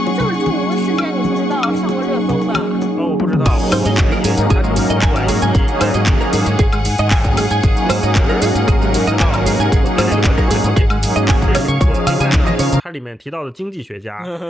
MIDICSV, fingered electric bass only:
0, 0, Header, 1, 2, 480
1, 0, Start_track
1, 0, Tempo, 521739
1, 1264, Time_signature, 4, 2, 24, 8
1, 11777, End_track
2, 0, Start_track
2, 0, Title_t, "Fingered electric bass"
2, 0, Program_c, 0, 33
2, 3183, Note_on_c, 0, 32, 97
2, 3265, Note_off_c, 0, 32, 0
2, 3422, Note_on_c, 0, 44, 94
2, 3504, Note_off_c, 0, 44, 0
2, 3545, Note_on_c, 0, 44, 95
2, 3662, Note_on_c, 0, 32, 81
2, 3676, Note_off_c, 0, 44, 0
2, 3744, Note_off_c, 0, 32, 0
2, 3901, Note_on_c, 0, 44, 80
2, 3984, Note_off_c, 0, 44, 0
2, 4027, Note_on_c, 0, 44, 80
2, 4104, Note_off_c, 0, 44, 0
2, 4144, Note_on_c, 0, 32, 86
2, 4385, Note_on_c, 0, 44, 81
2, 4399, Note_off_c, 0, 32, 0
2, 4465, Note_off_c, 0, 44, 0
2, 4504, Note_on_c, 0, 44, 84
2, 4624, Note_on_c, 0, 32, 101
2, 4638, Note_off_c, 0, 44, 0
2, 4863, Note_on_c, 0, 44, 99
2, 4877, Note_off_c, 0, 32, 0
2, 4945, Note_off_c, 0, 44, 0
2, 4986, Note_on_c, 0, 44, 83
2, 5063, Note_off_c, 0, 44, 0
2, 5103, Note_on_c, 0, 32, 97
2, 5185, Note_off_c, 0, 32, 0
2, 5343, Note_on_c, 0, 44, 94
2, 5425, Note_off_c, 0, 44, 0
2, 5467, Note_on_c, 0, 44, 97
2, 5584, Note_on_c, 0, 32, 83
2, 5597, Note_off_c, 0, 44, 0
2, 5665, Note_off_c, 0, 32, 0
2, 5824, Note_on_c, 0, 44, 84
2, 5905, Note_off_c, 0, 44, 0
2, 5946, Note_on_c, 0, 44, 84
2, 6023, Note_off_c, 0, 44, 0
2, 6063, Note_on_c, 0, 32, 86
2, 6305, Note_on_c, 0, 44, 81
2, 6319, Note_off_c, 0, 32, 0
2, 6385, Note_off_c, 0, 44, 0
2, 6428, Note_on_c, 0, 44, 87
2, 6545, Note_on_c, 0, 32, 105
2, 6559, Note_off_c, 0, 44, 0
2, 6783, Note_on_c, 0, 44, 98
2, 6797, Note_off_c, 0, 32, 0
2, 6864, Note_off_c, 0, 44, 0
2, 6904, Note_on_c, 0, 44, 82
2, 6983, Note_off_c, 0, 44, 0
2, 7024, Note_on_c, 0, 32, 98
2, 7105, Note_off_c, 0, 32, 0
2, 7260, Note_on_c, 0, 44, 95
2, 7343, Note_off_c, 0, 44, 0
2, 7387, Note_on_c, 0, 44, 93
2, 7503, Note_on_c, 0, 32, 83
2, 7516, Note_off_c, 0, 44, 0
2, 7584, Note_off_c, 0, 32, 0
2, 7744, Note_on_c, 0, 44, 85
2, 7825, Note_off_c, 0, 44, 0
2, 7864, Note_on_c, 0, 44, 82
2, 7942, Note_off_c, 0, 44, 0
2, 7984, Note_on_c, 0, 32, 88
2, 8219, Note_on_c, 0, 44, 80
2, 8233, Note_off_c, 0, 32, 0
2, 8303, Note_off_c, 0, 44, 0
2, 8344, Note_on_c, 0, 44, 85
2, 8464, Note_on_c, 0, 32, 99
2, 8478, Note_off_c, 0, 44, 0
2, 8702, Note_on_c, 0, 44, 102
2, 8716, Note_off_c, 0, 32, 0
2, 8784, Note_off_c, 0, 44, 0
2, 8824, Note_on_c, 0, 44, 84
2, 8902, Note_off_c, 0, 44, 0
2, 8943, Note_on_c, 0, 32, 100
2, 9024, Note_off_c, 0, 32, 0
2, 9181, Note_on_c, 0, 44, 94
2, 9263, Note_off_c, 0, 44, 0
2, 9303, Note_on_c, 0, 44, 91
2, 9423, Note_on_c, 0, 32, 82
2, 9437, Note_off_c, 0, 44, 0
2, 9505, Note_off_c, 0, 32, 0
2, 9662, Note_on_c, 0, 44, 81
2, 9744, Note_off_c, 0, 44, 0
2, 9784, Note_on_c, 0, 44, 78
2, 9862, Note_off_c, 0, 44, 0
2, 9905, Note_on_c, 0, 32, 85
2, 10145, Note_on_c, 0, 44, 83
2, 10159, Note_off_c, 0, 32, 0
2, 10226, Note_off_c, 0, 44, 0
2, 10267, Note_on_c, 0, 44, 84
2, 10383, Note_on_c, 0, 32, 99
2, 10397, Note_off_c, 0, 44, 0
2, 10626, Note_on_c, 0, 49, 97
2, 10640, Note_off_c, 0, 32, 0
2, 10706, Note_off_c, 0, 49, 0
2, 10747, Note_on_c, 0, 49, 78
2, 10824, Note_off_c, 0, 49, 0
2, 10864, Note_on_c, 0, 37, 100
2, 10945, Note_off_c, 0, 37, 0
2, 11099, Note_on_c, 0, 49, 96
2, 11182, Note_off_c, 0, 49, 0
2, 11224, Note_on_c, 0, 49, 95
2, 11344, Note_on_c, 0, 37, 84
2, 11357, Note_off_c, 0, 49, 0
2, 11425, Note_off_c, 0, 37, 0
2, 11582, Note_on_c, 0, 49, 77
2, 11664, Note_off_c, 0, 49, 0
2, 11705, Note_on_c, 0, 49, 80
2, 11777, Note_off_c, 0, 49, 0
2, 11777, End_track
0, 0, End_of_file